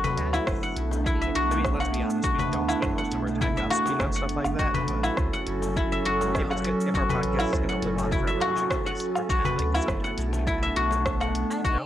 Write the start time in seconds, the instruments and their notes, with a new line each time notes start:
Already playing: ambient pad A3 B3 D4, guzheng E4 F#4 E5 F#5, synth texture A4
0.04 guzheng B4, cajon bass, shaker
0.18 analog synth bass D2, closed hi-hat
0.33 guzheng E4, low woodblock, shaker
0.47 analog synth bass F#1, kick, cross-stick, shaker
0.63 guzheng F#5, shaker
0.76 analog synth bass B1, closed hi-hat
0.91 cajon slap, shaker
1.06 guzheng E4, kick, shaker
1.21 guzheng E5, shaker
1.35 analog synth bass B1, guzheng F#4, closed hi-hat
1.51 cajon slap, shaker
1.64 kick, cross-stick, shaker
1.80 guzheng F#5, cajon slap, low woodblock, shaker
1.94 closed hi-hat
2.10 shaker
2.24 analog synth bass B1, guzheng F#4, kick, shaker
2.38 guzheng B4, cajon bass, shaker
2.53 analog synth bass D2, closed hi-hat
2.68 guzheng E4, low woodblock, shaker
2.82 analog synth bass F#1, kick, cross-stick, shaker
2.98 guzheng F#5, shaker
3.12 analog synth bass B1, closed hi-hat
3.27 cajon slap, shaker
3.41 guzheng E4, cajon bass, kick, shaker
3.57 guzheng E5, shaker
3.70 guzheng F#4, cajon slap, closed hi-hat, low woodblock
3.86 cajon slap, shaker
3.99 analog synth bass F#1, kick, cross-stick, cajon slap, shaker
4.16 guzheng F#5, shaker
4.29 closed hi-hat
4.45 analog synth bass F#1, low woodblock, shaker
4.58 analog synth bass F#1, ambient pad F#3 C#4 F#4 A4, guzheng F#4, kick, shaker
4.74 guzheng B4, cajon bass, shaker
4.88 analog synth bass A1, closed hi-hat
5.03 guzheng E4, low woodblock, shaker
5.17 analog synth bass C#2, kick, cross-stick, shaker
5.33 guzheng F#5, shaker
5.47 analog synth bass F#1, closed hi-hat
5.62 cajon slap, shaker
5.77 guzheng E4, kick, shaker
5.92 guzheng E5, shaker
6.06 analog synth bass F#1, guzheng F#4, closed hi-hat
6.21 cajon slap, shaker
6.35 kick, cross-stick, shaker
6.50 guzheng F#5, cajon slap, low woodblock, shaker
6.64 closed hi-hat
6.81 shaker
6.94 analog synth bass F#1, guzheng F#4, kick, shaker
7.09 guzheng B4, cajon bass, shaker
7.23 analog synth bass A1, closed hi-hat
7.39 guzheng E4, low woodblock, shaker
7.53 analog synth bass C#2, kick, cross-stick, shaker
7.69 guzheng F#5, shaker
7.82 analog synth bass F#1, closed hi-hat
7.98 cajon slap, shaker
8.11 guzheng E4, cajon bass, kick, shaker
8.27 guzheng E5, shaker
8.40 guzheng F#4, cajon slap, closed hi-hat, low woodblock
8.56 cajon slap, shaker
8.70 kick, cross-stick, cajon slap, shaker
8.86 guzheng F#5, shaker
9.00 closed hi-hat
9.15 low woodblock, shaker
9.29 analog synth bass B1, ambient pad A3 B3 D4, guzheng F#4, kick, shaker
9.45 guzheng B4, cajon bass, shaker
9.59 analog synth bass D2, closed hi-hat
9.75 guzheng E4, low woodblock, shaker
9.88 analog synth bass F#1, kick, cross-stick, shaker
10.04 guzheng F#5, shaker
10.18 analog synth bass B1, closed hi-hat
10.33 cajon slap, shaker
10.47 guzheng E4, kick, shaker
10.63 guzheng E5, shaker
10.76 analog synth bass B1, guzheng F#4, closed hi-hat
10.91 cajon slap, shaker
11.06 kick, cross-stick, shaker
11.20 guzheng F#5, cajon slap, low woodblock, shaker
11.35 closed hi-hat
11.51 shaker
11.64 analog synth bass B1, guzheng F#4, kick, shaker